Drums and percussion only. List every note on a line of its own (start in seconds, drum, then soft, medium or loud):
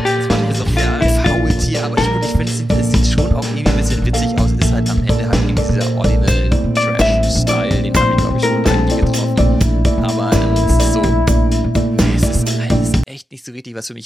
0.06 closed hi-hat medium
0.30 snare medium
0.30 closed hi-hat medium
0.54 closed hi-hat medium
0.78 closed hi-hat medium
1.02 kick medium
1.02 closed hi-hat medium
1.26 kick loud
1.26 closed hi-hat medium
1.50 kick medium
1.50 closed hi-hat medium
1.75 snare soft
1.75 closed hi-hat medium
1.98 snare loud
1.98 closed hi-hat medium
2.23 closed hi-hat medium
2.47 closed hi-hat medium
2.70 kick medium
2.70 closed hi-hat medium
2.94 kick loud
2.94 closed hi-hat medium
3.18 kick medium
3.18 closed hi-hat soft
3.42 snare soft
3.42 closed hi-hat medium
3.66 snare loud
3.66 closed hi-hat medium
3.90 closed hi-hat medium
4.14 closed hi-hat medium
4.38 kick medium
4.38 closed hi-hat medium
4.62 kick loud
4.62 closed hi-hat medium
4.86 closed hi-hat medium
5.09 kick medium
5.09 closed hi-hat medium
5.33 snare loud
5.33 closed hi-hat medium
5.57 kick medium
5.57 closed hi-hat medium
5.81 closed hi-hat medium
6.04 kick medium
6.04 closed hi-hat soft
6.28 kick loud
6.28 closed hi-hat medium
6.28 shaker soft
6.52 kick medium
6.52 closed hi-hat medium
6.75 closed hi-hat medium
6.99 snare medium
6.99 closed hi-hat medium
6.99 shaker soft
7.23 closed hi-hat medium
7.47 closed hi-hat medium
7.47 shaker soft
7.71 kick medium
7.71 closed hi-hat medium
7.94 kick loud
7.94 closed hi-hat medium
7.94 shaker medium
8.18 kick medium
8.18 closed hi-hat medium
8.42 closed hi-hat medium
8.66 snare loud
8.66 closed hi-hat medium
8.66 shaker soft
8.90 closed hi-hat medium
9.14 closed hi-hat medium
9.14 shaker soft
9.37 kick medium
9.37 closed hi-hat medium
9.61 kick loud
9.61 closed hi-hat medium
9.61 shaker medium
9.85 kick medium
9.85 closed hi-hat medium
10.09 closed hi-hat medium
10.32 snare loud
10.32 closed hi-hat medium
10.32 shaker soft
10.56 closed hi-hat medium
10.80 closed hi-hat medium
10.80 shaker soft
11.03 kick medium
11.03 closed hi-hat medium
11.27 kick loud
11.27 closed hi-hat medium
11.27 shaker medium
11.51 closed hi-hat medium
11.75 kick medium
11.75 closed hi-hat medium
11.75 shaker soft
11.99 snare loud
11.99 closed hi-hat medium
11.99 shaker soft
12.23 kick medium
12.23 snare soft
12.23 closed hi-hat medium
12.46 closed hi-hat medium
12.46 shaker soft
12.70 kick medium
12.70 closed hi-hat medium
12.94 kick medium
12.94 closed hi-hat medium